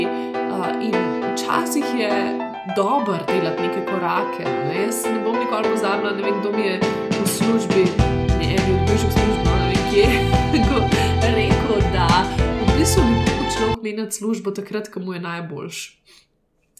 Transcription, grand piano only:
0.04 0.27 B3 medium
0.04 0.27 E4 medium
0.04 0.27 G4 medium
0.34 0.57 B3 medium
0.34 0.57 E4 medium
0.34 0.57 G4 loud
0.63 0.86 B3 medium
0.63 0.86 E4 medium
0.63 0.86 G4 loud
0.93 1.16 B3 loud
0.93 1.16 E4 loud
0.93 1.16 A4 loud
1.22 1.45 B3 medium
1.22 1.45 E4 medium
1.22 1.45 G4 loud
1.52 1.74 B3 medium
1.52 1.75 E4 medium
1.52 1.75 G4 medium
1.81 2.04 B3 medium
1.81 2.04 E4 medium
1.81 2.04 G4 medium
2.10 2.33 B3 loud
2.10 2.33 E4 loud
2.10 2.33 G4 loud
2.40 2.67 E5 medium
2.40 2.54 A5 medium
2.54 2.68 G5 medium
2.69 2.97 E5 medium
2.69 2.97 G5 medium
2.99 3.13 D5 medium
2.99 3.26 B5 medium
3.14 3.42 E5 medium
3.28 3.51 C4 loud
3.28 3.51 F4 loud
3.28 3.51 A4 loud
3.57 3.80 C4 loud
3.57 3.80 F4 medium
3.57 3.80 A4 loud
3.87 4.10 C4 medium
3.87 4.10 F4 medium
3.87 4.10 C5 medium
4.15 4.39 C4 medium
4.15 4.39 F4 medium
4.15 4.39 B4 medium
4.45 4.68 C4 loud
4.45 4.69 F4 loud
4.45 4.69 G4 loud
4.74 4.98 C4 medium
4.74 4.98 F4 medium
4.74 4.98 A4 loud
5.04 5.27 C4 medium
5.04 5.27 F4 medium
5.04 5.27 A4 loud
5.33 5.57 C4 medium
5.33 5.57 F4 medium
5.33 5.57 B4 loud
5.63 5.86 G3 loud
5.63 5.87 A3 loud
5.63 5.86 C4 loud
5.63 5.86 E4 loud
5.63 5.86 A4 loud
5.92 6.16 G3 loud
5.92 6.16 A3 medium
5.92 6.16 C4 medium
5.92 6.16 E4 medium
5.92 6.16 A4 loud
6.22 6.45 G3 medium
6.22 6.45 A3 medium
6.22 6.45 C4 medium
6.22 6.45 E4 medium
6.22 6.46 B4 loud
6.53 6.75 G3 medium
6.53 6.75 A3 medium
6.53 6.75 C4 medium
6.53 6.75 E4 medium
6.53 6.75 A4 loud
6.81 7.04 G3 loud
6.81 7.04 A3 loud
6.81 7.04 C4 loud
6.81 7.04 E4 loud
6.81 7.04 A4 loud
7.12 7.34 G3 medium
7.12 7.34 A3 medium
7.12 7.34 C4 medium
7.12 7.34 E4 medium
7.12 7.34 A4 medium
7.40 7.63 G3 medium
7.40 7.63 A3 medium
7.40 7.63 C4 medium
7.40 7.63 E4 medium
7.40 7.63 A4 loud
7.70 7.93 G3 medium
7.70 7.93 A3 medium
7.70 7.93 C4 medium
7.70 7.93 E4 medium
7.70 7.93 A4 loud
7.99 8.22 B3 loud
7.99 8.22 E4 loud
7.99 8.22 G4 loud
8.29 8.51 B3 medium
8.29 8.51 E4 medium
8.29 8.52 G4 loud
8.58 8.80 B3 medium
8.58 8.81 E4 medium
8.58 8.81 G4 loud
8.87 9.10 B3 medium
8.87 9.10 E4 medium
8.87 9.10 A4 medium
9.16 9.39 B3 loud
9.16 9.39 E4 loud
9.16 9.39 A4 loud
9.45 9.68 B3 medium
9.45 9.68 E4 medium
9.45 9.69 A4 loud
9.75 9.98 B3 loud
9.75 9.98 E4 medium
9.75 9.98 G4 loud
10.03 10.27 B3 medium
10.03 10.27 E4 medium
10.03 10.27 G4 loud
10.32 10.56 B3 loud
10.32 10.56 E4 loud
10.32 10.56 G4 loud
10.62 10.85 B3 medium
10.62 10.86 E4 medium
10.62 10.86 G4 loud
10.92 11.15 B3 medium
10.92 11.15 E4 medium
10.92 11.15 A4 loud
11.21 11.44 B3 medium
11.21 11.44 E4 medium
11.21 11.45 G4 medium
11.50 11.73 B3 loud
11.50 11.73 E4 loud
11.50 11.73 A4 loud
11.80 12.03 B3 medium
11.80 12.03 E4 medium
11.80 12.03 A4 medium
12.09 12.32 B3 medium
12.09 12.32 E4 medium
12.09 12.32 G4 loud
12.38 12.62 B3 loud
12.38 12.62 E4 medium
12.38 12.62 A4 loud
12.68 12.91 C4 loud
12.68 12.91 F4 loud
12.68 12.91 A4 loud
12.97 13.20 C4 loud
12.97 13.20 F4 medium
12.97 13.21 C5 loud
13.26 13.50 C4 medium
13.26 13.50 F4 medium
13.26 13.50 G4 loud
13.56 13.74 C4 medium
13.56 13.74 F4 medium
13.56 13.74 C5 loud

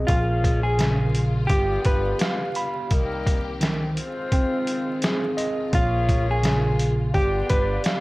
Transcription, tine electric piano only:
0.00 0.10 D#5 medium
0.09 1.50 A#1 medium
0.78 1.49 C#3 medium
1.50 2.91 G4 loud
2.21 2.91 F5 loud
2.57 2.91 B5 medium
2.92 3.98 C2 medium
3.61 3.96 D#3 medium
4.33 5.74 C4 loud
5.03 5.74 G#4 loud
5.37 5.73 D#5 loud
5.74 7.15 A#1 medium
6.43 7.14 C#3 medium
7.14 8.00 G4 loud
7.86 8.00 F5 medium

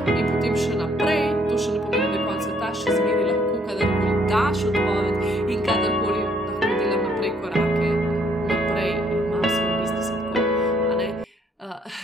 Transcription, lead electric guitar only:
0.08 0.98 G#4 medium
1.00 1.96 G#4 medium
1.93 2.86 C#5 medium
2.87 3.53 B4 medium
3.81 4.74 G#4 medium
4.75 5.64 G#4 medium
5.68 6.62 C#5 medium
6.62 7.11 B4 medium
7.11 7.28 A4 medium
7.55 8.48 G#4 medium
8.50 9.46 G#4 medium
9.44 10.35 C#5 medium
10.36 11.03 B4 medium

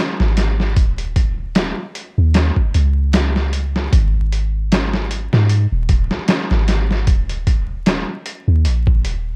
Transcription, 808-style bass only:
0.20 0.78 G#1 medium
0.77 1.73 D#1 medium
2.18 2.51 D#2 loud
2.75 3.89 C#2 medium
3.93 5.29 G#1 loud
5.33 5.67 G#2 loud
5.72 5.87 D#1 loud
5.90 6.09 D#1 medium
6.51 7.09 G#1 medium
7.08 8.04 D#1 medium
8.48 8.68 D#2 loud
8.67 9.07 A#1 medium
9.05 9.36 D#1 medium

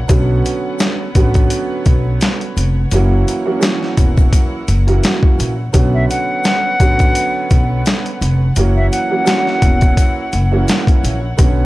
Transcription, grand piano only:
0.08 1.07 D3 medium
0.08 1.07 F#3 medium
0.08 1.07 B3 medium
0.08 1.07 C#4 medium
0.08 1.07 F#4 loud
1.15 2.79 D3 loud
1.15 2.79 F#3 medium
1.15 2.79 B3 medium
1.15 2.79 C#4 medium
1.15 2.80 F#4 loud
2.93 3.42 E3 loud
2.93 3.42 F#3 medium
2.93 3.43 A#3 medium
2.93 3.43 C#4 medium
2.93 3.43 F#4 loud
3.45 3.58 E3 medium
3.45 3.58 F#3 medium
3.45 3.58 A#3 medium
3.45 3.59 C#4 medium
3.45 3.59 F#4 loud
3.59 4.59 E3 loud
3.59 4.59 F#3 medium
3.59 4.59 A#3 medium
3.59 4.59 C#4 medium
3.59 4.60 F#4 loud
4.87 5.52 E3 loud
4.87 5.52 F#3 medium
4.87 5.52 A#3 medium
4.87 5.52 C#4 medium
4.87 5.52 F#4 loud
5.72 6.71 D3 loud
5.72 6.72 F#3 medium
5.72 6.72 B3 medium
5.72 6.72 C#4 medium
5.72 6.72 F#4 loud
6.80 8.43 D3 loud
6.80 8.44 F#3 medium
6.80 8.44 B3 medium
6.80 8.44 C#4 medium
6.80 8.44 F#4 loud
8.57 9.07 E3 loud
8.57 9.07 F#3 loud
8.57 9.07 A#3 medium
8.57 9.07 C#4 medium
8.57 9.07 F#4 loud
9.10 9.22 E3 medium
9.10 9.23 F#3 medium
9.10 9.23 A#3 medium
9.10 9.23 C#4 medium
9.10 9.24 F#4 medium
9.24 10.23 E3 loud
9.24 10.24 F#3 medium
9.24 10.24 A#3 medium
9.24 10.24 C#4 medium
9.24 10.24 F#4 loud
10.51 11.16 E3 loud
10.51 11.16 F#3 medium
10.51 11.17 A#3 medium
10.51 11.17 C#4 medium
10.51 11.17 F#4 loud
11.37 11.65 D3 medium
11.37 11.65 F#3 medium
11.37 11.65 B3 medium
11.37 11.65 C#4 medium
11.37 11.65 F#4 loud

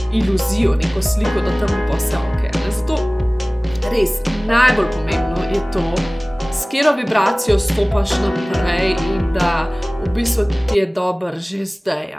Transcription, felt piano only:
0.00 1.69 D#4 medium
0.00 2.97 F#4 medium
0.00 0.40 B4 medium
0.40 1.03 B4 medium
1.05 1.24 D#5 medium
1.26 1.48 B3 medium
1.69 2.10 D#4 medium
2.12 2.53 D#4 medium
2.55 2.95 B4 medium
2.97 3.19 F#4 medium
3.83 4.46 B4 medium
4.48 4.67 D#5 medium
4.68 4.90 B3 medium
5.12 5.52 E4 medium
5.54 5.95 E4 medium
5.97 6.38 B4 medium
6.39 6.61 G4 medium
7.26 7.89 B4 medium
7.91 8.10 E5 medium
8.12 8.33 B3 medium
8.54 8.95 E4 medium
8.97 9.38 E4 medium
9.40 9.81 B4 medium
9.83 10.04 G4 medium
10.68 10.75 B4 medium

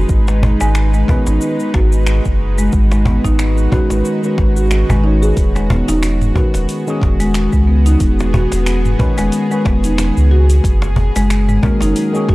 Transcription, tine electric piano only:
0.00 1.04 D#3 medium
0.00 1.05 G#3 medium
0.00 1.05 C#4 medium
0.00 1.06 F#4 medium
0.00 1.06 B4 medium
1.08 1.55 D#3 medium
1.08 1.56 G#3 medium
1.08 1.56 C#4 medium
1.08 1.56 F#4 medium
1.08 1.56 B4 medium
3.72 4.19 D#3 medium
3.72 4.19 G#3 medium
3.72 4.20 C#4 medium
3.72 4.20 F#4 medium
3.72 4.20 B4 loud
4.22 5.00 D#3 medium
4.22 5.01 G#3 medium
4.22 5.02 C#4 medium
4.22 5.02 F#4 medium
4.22 5.02 B4 medium
5.03 6.32 D#3 medium
5.03 6.32 G#3 medium
5.03 6.33 C#4 medium
5.03 6.33 F#4 medium
5.07 6.34 C#5 medium
6.35 6.83 D#3 medium
6.35 6.83 G#3 medium
6.35 6.83 C#4 medium
6.35 6.83 F#4 medium
6.35 6.84 B4 medium
6.86 8.96 D#3 medium
6.86 8.96 G#3 medium
6.86 8.97 C#4 medium
6.86 8.97 F#4 medium
6.86 8.98 G#4 loud
8.98 9.46 D#3 medium
8.98 9.46 G#3 medium
8.98 9.47 C#4 medium
8.98 9.47 F#4 medium
8.98 9.47 B4 loud
9.49 10.62 D#3 medium
9.49 10.62 G#3 medium
9.49 10.63 C#4 medium
9.49 10.63 F#4 medium
9.53 10.64 B4 medium
11.62 12.10 D#3 medium
11.62 12.10 G#3 medium
11.62 12.10 C#4 medium
11.62 12.11 F#4 medium
11.62 12.11 A#4 medium
12.12 12.34 D#3 medium
12.12 12.34 G#3 medium
12.12 12.34 C#4 medium
12.12 12.34 F#4 medium
12.16 12.34 G#4 loud

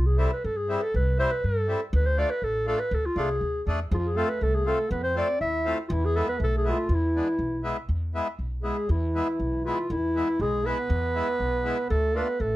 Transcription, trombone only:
3.91 4.17 F3 medium
4.16 4.40 A3 medium
4.41 4.64 A3 medium
4.66 4.91 A3 medium
4.90 5.05 B3 medium
5.03 5.42 C4 medium
5.40 5.78 E4 medium
5.91 6.29 E3 medium
6.28 6.40 B3 medium
6.38 6.89 A3 medium
6.90 7.61 E3 medium
8.64 8.91 G#3 medium
8.90 9.89 E3 medium
9.89 10.37 E3 medium
10.40 10.67 G#3 medium
10.66 11.93 B3 medium
11.91 12.17 A3 medium
12.15 12.42 B3 medium
12.41 12.56 A3 medium

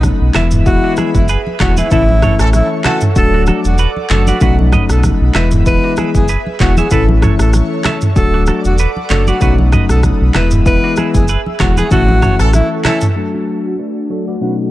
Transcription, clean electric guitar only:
0.35 0.47 B4 medium
0.35 0.47 E5 medium
0.84 0.94 D4 medium
0.84 0.93 F#4 medium
0.98 1.10 E4 medium
0.98 1.09 G#4 medium
1.29 1.41 G#4 medium
1.29 1.40 B4 medium
1.60 1.72 A4 medium
1.60 1.72 C#5 medium
1.78 1.87 G#4 medium
1.78 1.87 B4 medium
1.92 2.04 E4 medium
1.92 2.03 A4 medium
2.23 2.35 A4 medium
2.23 2.34 C#5 medium
2.86 2.97 F#4 medium
2.86 2.97 A4 medium
3.34 3.44 D4 medium
3.34 3.43 F#4 medium
3.48 3.60 F#4 medium
3.48 3.59 A4 medium
3.79 3.91 F#4 medium
3.79 3.90 B4 medium
4.10 4.22 A4 medium
4.10 4.22 C#5 medium
4.28 4.37 B4 medium
4.28 4.37 D5 medium
4.42 4.54 F#4 medium
4.42 4.53 B4 medium
4.73 4.85 B4 medium
4.73 4.84 D#5 medium
5.36 5.47 B4 medium
5.36 5.47 E5 medium
5.84 5.94 D4 medium
5.84 5.93 F#4 medium
5.98 6.10 E4 medium
5.98 6.09 G#4 medium
6.29 6.41 G#4 medium
6.29 6.40 B4 medium
6.61 6.72 A4 medium
6.61 6.72 C#5 medium
6.78 6.87 C#5 medium
6.78 6.87 E5 medium
6.92 7.04 E4 medium
6.92 7.03 B4 medium
7.23 7.35 A4 medium
7.23 7.34 C#5 medium
7.86 7.97 C#5 medium
7.86 7.97 E5 medium
8.34 8.44 D4 medium
8.34 8.43 F#4 medium
8.48 8.60 F#4 medium
8.48 8.59 A4 medium
8.80 8.91 F#4 medium
8.80 8.91 B4 medium
9.11 9.22 A4 medium
9.11 9.22 C#5 medium
9.28 9.37 B4 medium
9.28 9.37 D5 medium
9.42 9.54 F#4 medium
9.42 9.53 B4 medium
9.73 9.85 B4 medium
9.73 9.84 D#5 medium
10.36 10.47 B4 medium
10.36 10.47 E5 medium
10.84 10.94 D4 medium
10.84 10.93 F#4 medium
10.98 11.10 E4 medium
10.98 11.09 G#4 medium
11.29 11.41 G#4 medium
11.29 11.40 B4 medium
11.60 11.72 A4 medium
11.60 11.72 C#5 medium
11.78 11.87 G#4 medium
11.78 11.87 B4 medium
11.92 12.03 E4 medium
11.92 12.03 A4 medium
12.23 12.35 A4 medium
12.23 12.34 C#5 medium
12.86 12.97 C#5 medium
12.86 12.97 E5 medium
13.34 13.44 D4 medium
13.34 13.43 F#4 medium
13.48 13.60 F#4 medium
13.48 13.59 A4 medium
13.79 13.91 F#4 medium
13.79 13.90 B4 medium
14.11 14.22 A4 soft
14.11 14.22 C#5 medium
14.28 14.37 B4 medium
14.28 14.37 D5 medium
14.42 14.53 F#4 medium
14.42 14.53 B4 medium

